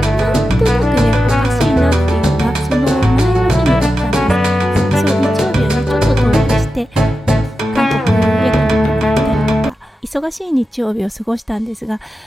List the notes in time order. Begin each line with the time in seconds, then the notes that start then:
Already playing: G1 D3 D4 E4
0.03 A3, high bongo, high conga, high timbale, maracas
0.19 B2 B3 B4, high conga, high timbale, maracas
0.34 D3 D4 E4, high bongo, high conga, low timbale, maracas
0.50 B1 D3 D4 E4, high bongo, low conga, high timbale, maracas
0.66 B3, high bongo, high timbale, maracas
0.82 D3 D4 E4, high bongo, high conga, maracas
0.97 A1, high bongo, low bongo, high conga, high timbale, low timbale, maracas
1.13 B2 B3 B4, high bongo, high timbale, maracas
1.29 B2 B3 C#4 B4, high bongo, high conga, maracas
1.45 B3, high conga, high timbale, maracas
1.60 E3 A3 E4 A4, high bongo, high conga, high timbale, low timbale, maracas
1.76 E2 B2 B3 B4, high bongo, high conga, maracas
1.92 G3, high bongo, high conga, high timbale, maracas
2.08 E3 E4 A4, high bongo, high conga, high timbale, maracas
2.23 D2, high bongo, low bongo, high conga, low timbale, maracas
2.39 F#3 F#4 A4, high bongo, high conga, high timbale, maracas
2.55 high bongo, high conga, high timbale, maracas
2.71 D3 D4 D5, high conga, high timbale, maracas
2.87 F#3 F#4 A4, high bongo, high conga, low timbale, maracas
3.02 A1 F#3 F#4 A4, high bongo, low conga, high timbale, maracas
3.18 F#4, high bongo, high conga, high timbale, maracas
3.34 F#3 F#4 A4, high bongo, high conga, maracas
3.49 B1 E4, high bongo, low bongo, high conga, high timbale, low timbale, maracas
3.66 D3 D4 E4 D5, high bongo, high conga, high timbale, maracas
3.81 D3 D4 D5, high bongo, high conga, maracas
3.97 D4, high conga, high timbale, maracas
4.13 F#3 C#4 F#4 A4, high bongo, high conga, high timbale, low timbale, maracas
4.28 F#2 D3 B3 D4 D5, high bongo, high conga, maracas
4.44 high bongo, high conga, high timbale, maracas
4.60 F#3 F#4 A4, high bongo, high conga, high timbale, maracas
4.75 G2, high bongo, low bongo, high conga, low timbale, maracas
4.91 G3 D4 G4 B4, high bongo, high conga, high timbale, maracas
5.07 A3, high bongo, high conga, high timbale, maracas
5.23 D3 D4 D5, high conga, high timbale, maracas
5.39 G3 G4 B4, high bongo, high conga, low timbale, maracas
5.54 D2 G3 G4 B4, high bongo, low conga, high timbale, maracas
5.70 B3, high bongo, high conga, high timbale, maracas
5.86 G3 D4 G4 B4, high bongo, high conga, maracas
6.01 A1, high bongo, low bongo, high conga, high timbale, low timbale, maracas
6.17 B2 B3 B4, high bongo, high timbale, maracas
6.32 A1 A3 C#4 E4 A4, low bongo, high conga, high timbale, maracas
6.48 A1 A3 C#4 E4 A4, low bongo, high conga, high timbale, maracas
6.96 A1 A3 C#4 E4 A4, low bongo, high conga, high timbale, maracas
7.27 A1 A3 C#4 E4 A4, low bongo, high conga, high timbale, maracas
7.59 A2 A3 A4, high bongo, high conga, high timbale
7.75 C#3 C#4 E4, high conga, high timbale
7.91 high bongo, high conga, low timbale
8.06 F#2 A2 A3 A4, high bongo, low conga, high timbale
8.22 high bongo, high conga, low conga, high timbale
8.38 C#3 C#4 E4, high bongo, high conga
8.53 D2, high bongo, low bongo, high conga, high timbale, low timbale
8.69 A2 A3 A4, high bongo, high conga, high timbale
8.85 A2 A3 A4, high bongo, high conga
9.01 A3, high conga, high timbale
9.17 C#3 C#4 D4, high bongo, high conga, high timbale, low timbale
9.32 D2 A2 A3 A4, high bongo, high conga
9.48 high bongo, high timbale
9.64 C#3 C#4 D4, high bongo, high conga, high timbale